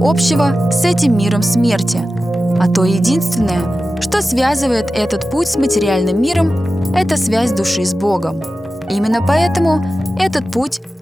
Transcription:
harp
Already playing: G#2 F3 G#3 B4 F5
0.06 B3
0.33 A#2 A#4 D#5
0.61 F3
0.89 A#3
1.15 F4
1.41 A#3 A#4 D5
1.69 F4
1.95 A#3
2.22 F3
2.50 F4
2.77 A#3
3.04 F4 D5
3.31 A#3
3.39 D#2
3.43 F#3 A#3
3.52 D#4 D#5
3.57 F#4 A#4
4.56 C#5
4.80 B4
5.04 C#5
5.54 D#4 G#4
6.33 F#2
6.37 F#3
6.41 A#3
6.50 D#4 F#4 A#4
7.45 F#4 A#4 C#5
8.41 F#4 A#4 D#5
8.88 F#5
9.12 A#5
9.19 F#2
9.23 F#3
9.28 A#3
9.32 C#4
9.37 G#5

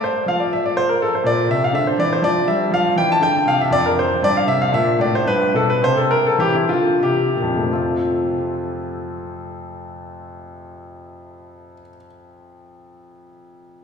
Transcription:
grand piano
Already playing: A3
0.04 C5
0.26 F3 F5
0.40 D5
0.53 E5
0.66 D5
0.77 C5
0.89 A#4
1.02 A4
1.15 C5
1.24 A#2 D5
1.49 C3 E5
1.64 F5
1.73 D3 E5
1.87 C5
1.98 E3 D5
2.13 C5
2.22 F3 D5
2.46 G3 E5
2.71 F3 F5
2.96 E3 G5
3.12 A5
3.21 D3 G5
3.46 C3 F5
3.61 E5
3.71 F2 D5
3.86 A#4
3.99 C5
4.22 G2 D5
4.37 F5
4.47 C3 E5
4.62 F5
4.73 A#2 E5
4.99 A2 D5
5.15 C5
5.26 G2 B4
5.54 B2 A4
5.70 B4
5.82 C3 C5
5.97 A4
6.11 A#4
6.27 A4
6.38 E3 G4
6.54 E4
6.68 D3 F4
7.01 C3 G4
7.37 A#2
7.42 F2
7.50 C3
7.57 A3
7.64 C4
7.73 F4

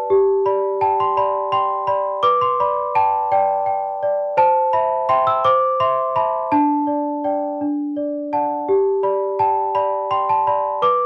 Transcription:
celesta
Already playing: B4 D5 A5
0.10 G4
0.46 D5 B5
0.81 G5 A5
1.00 C6
1.17 D5 B5
1.52 G5 C6
1.87 D5 B5
2.23 B4 D6
2.41 C6
2.60 D5 B5
2.95 G5 A5
3.32 D5 G5
3.66 G5
4.03 D5
4.37 C5 A5
4.73 E5 B5
5.09 E5 G5 C6
5.27 E6
5.45 C5 D6
5.80 E5 C6
6.16 E5 A5 B5
6.52 D4 A5
6.87 D5
7.24 D5 G5
7.61 D4
7.96 D5
8.33 D5 F#5 A5
8.69 G4
9.03 D5 B5
9.39 G5 A5
9.75 D5 B5
10.11 G5 C6
10.29 A5
10.47 D5 B5
10.82 B4 D6

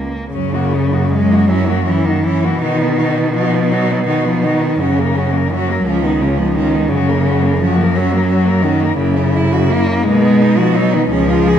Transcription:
cello
Already playing: A#3
0.32 F#2 C#3 F#3 C#4
0.54 A#3 F#4
0.74 F#3 C#4
0.92 A#3 F#4
1.12 F#3 G#3 C#4
1.31 A#3 F#4
1.49 F#3 C#4 E4
1.67 A#3 F#4
1.86 E3 C#4
1.91 E4
2.05 D#3 A#3 F#4
2.24 E3 C#4 E4
2.44 A#3 F#4
2.61 B2 D#3 D#4 F#4
2.80 B3 D#4
2.97 D#4 F#4
3.16 B3 D#4
3.34 F3 D#4 F#4
3.54 B3 D#4
3.71 F#3 D#4 F#4
3.92 B3 D#4
4.07 D#3 D#4 F#4
4.25 F3 B3 D#4
4.44 D#3 D#4 F#4
4.62 B3 D#4
4.79 F#2 C#3 C#4 F#4
4.99 A#3 A#4
5.15 C#4 F#4
5.32 A#3 A#4
5.53 F#3 C#4 F#4
5.68 A#3 A#4
5.85 C#2 F3 C#4 F4
6.04 D#3 B3 D#4
6.21 C#3 C#4 F4
6.38 F3 B3 D#4
6.55 D#3 C#4 F4
6.75 B3 D#4
6.89 F#2 C#3 C#4 F#4
7.09 A#3 A#4
7.25 C#4
7.29 F#4
7.42 A#3
7.46 A#4
7.59 F3 C#4
7.65 F#4
7.76 A#3
7.83 A#4
7.95 F#3 C#4 F#4
8.12 A#3
8.17 A#4
8.27 C#4
8.32 F#4
8.46 A#3 A#4
8.62 D#3 C#4 F#4
8.82 A#3 A#4
8.97 F#2 C#3 A#3 E4
9.17 C#4
9.36 E4
9.54 F#4
9.69 A#3 E4
9.87 C#4
10.03 B2 G#3 A#3 D#4
10.24 B3
10.41 D#4
10.57 F3 F#4
10.75 F#3 D#4
10.94 D#3 B3
11.09 C#2 F3 C#4 G#4
11.30 F4
11.48 G#4

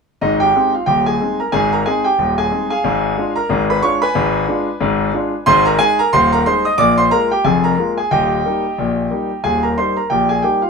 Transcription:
grand piano
0.21 G#1 G#2 D#4 D#5
0.40 G4 G5
0.55 G#3 C4 D#4
0.74 F4 F5
0.86 D#1 D#2 G4 G5
1.06 G#4 G#5
1.20 G#3 C4 D#4
1.40 A#4 A#5
1.52 G#1 G#2 G#4 G#5
1.73 A#4 A#5
1.86 G#3 C4 D#4 G#4 G#5
2.04 G4 G5
2.18 D#1 D#2
2.38 G#4 G#5
2.51 G#3 C4 D#4
2.70 G#4 F5 G#5
2.84 G#1 G#2
3.18 G#3 D4 F4
3.36 A#4 A#5
3.49 G#1 G#2
3.70 B4 B5
3.83 G#3 D4 F4 C#5 C#6
4.02 B4 G#5 B5
4.15 G#1 G#2
4.48 G#3 D4 F4
4.81 G#1 G#2
5.13 G#3 D4 F4
5.46 G#1 G#2 C5 C6
5.65 A#4 A#5
5.79 G#3 D#4 G#4 G#5
5.99 A#4 A#5
6.13 D#1 D#2 C5 C6
6.33 A#4 A#5
6.46 G#3 D#4 G#4 C5 C6
6.65 D#5 D#6
6.78 A#1 A#2 D5 D6
6.98 C5 C6
7.11 G#3 A#3 F4 A#4 A#5
7.31 G4 G5
7.44 F1 F2 G#4 G#5
7.64 A#4 A#5
7.78 G#3 A#3 F4
7.97 G#4 G#5
8.11 D#1 D#2 G4 D#5 G5
8.46 G3 A#3 D#4
8.78 A#1 A#2
9.11 G3 A#3 D#4
9.44 D#1 D#2 G#4 G#5
9.63 A#4 A#5
9.78 G3 A#3 D#4 C5 C6
9.97 A#4 A#5
10.10 A#1 A#2 G4 G5
10.29 G#4 G#5
10.42 G3 A#3 D#4 G4 G5
10.62 F4 F5

